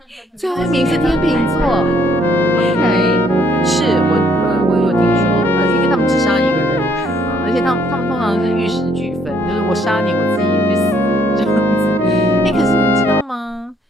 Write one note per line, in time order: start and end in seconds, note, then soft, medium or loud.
0.56 1.14 A#1 soft
0.56 0.86 F3 soft
0.56 1.13 C#4 soft
0.56 1.08 C#4 soft
0.56 1.13 F4 soft
0.85 1.11 D#3 soft
1.11 1.66 F#1 soft
1.11 1.69 D#3 soft
1.11 1.68 C4 soft
1.11 1.68 D#4 soft
1.11 1.68 A#4 medium
1.66 2.23 F1 soft
1.66 2.74 F3 soft
1.66 2.75 A#3 soft
1.66 2.22 C#4 soft
1.66 2.20 C#5 medium
2.21 2.77 G#1 soft
2.21 2.49 G#3 soft
2.21 2.76 C5 medium
2.48 2.74 A#3 medium
2.74 3.28 A#1 medium
2.74 3.28 F#3 soft
2.74 3.30 A#3 soft
2.74 3.28 D#4 soft
2.74 3.28 A#4 medium
3.29 3.85 D#2 medium
3.29 3.41 F#3 medium
3.29 3.84 C4 soft
3.29 4.92 D#4 medium
3.29 3.82 G#4 medium
3.56 3.84 F3 soft
3.83 4.37 F#2 medium
3.83 4.38 D#3 soft
3.83 4.09 A#3 soft
3.83 4.63 F#4 medium
4.10 4.22 G#3 medium
4.37 4.90 C#2 medium
4.37 4.65 G#3 medium
4.37 5.46 A#3 medium
4.63 4.92 F#3 medium
4.90 5.43 A#1 medium
4.90 5.17 F3 medium
4.90 5.97 C#4 soft
4.90 5.45 F4 medium
5.18 5.47 G#3 soft
5.44 5.96 C#2 medium
5.44 5.73 F#3 soft
5.44 5.97 C#4 soft
5.44 5.96 A#4 medium
5.71 5.99 F3 medium
5.96 6.50 D#2 medium
5.96 6.50 D#3 soft
5.96 6.76 C4 soft
5.96 6.52 C4 soft
5.96 6.80 C5 medium
6.51 6.85 C2 soft
6.51 6.86 D#3 soft
6.51 6.79 F4 soft
6.78 7.08 D#4 soft
6.78 7.07 G#4 medium
7.05 7.57 F2 soft
7.05 8.13 F3 soft
7.05 7.52 A#3 soft
7.05 7.88 C#4 soft
7.05 9.00 F4 soft
7.61 8.18 F1 soft
7.61 8.13 F3 soft
8.16 8.73 F2 soft
8.16 8.99 F3 soft
8.16 8.73 A3 soft
8.16 8.96 C4 soft
8.72 9.29 F1 soft
8.72 9.27 C4 soft
9.28 9.83 F2 soft
9.28 9.54 F3 soft
9.28 9.84 G#3 soft
9.28 9.86 C4 soft
9.28 9.79 G#4 medium
9.56 11.42 G#3 soft
9.83 10.38 G#2 soft
9.83 10.12 F3 soft
9.83 10.91 F4 soft
9.83 10.36 C5 medium
10.10 10.37 C4 soft
10.37 10.91 F#2 soft
10.37 10.64 A#3 soft
10.37 10.94 D#5 medium
10.64 11.97 A#3 soft
10.91 11.45 C#2 soft
10.91 11.48 F4 soft
10.91 11.45 C#5 medium
11.46 11.98 G#1 soft
11.46 11.99 G#3 soft
11.46 12.54 D#4 soft
11.46 11.99 C5 medium
11.99 12.52 A#1 medium
11.99 12.52 F#3 soft
11.99 12.26 D#4 soft
11.99 12.52 D#5 medium
12.26 12.54 C#4 soft
12.53 13.05 C2 medium
12.53 13.05 G#3 medium
12.53 13.21 C4 soft
12.53 13.06 C4 medium
12.53 13.07 F5 medium
13.05 13.21 G#1 medium
13.05 13.21 G#3 medium
13.05 13.21 C4 medium
13.05 13.21 D#5 medium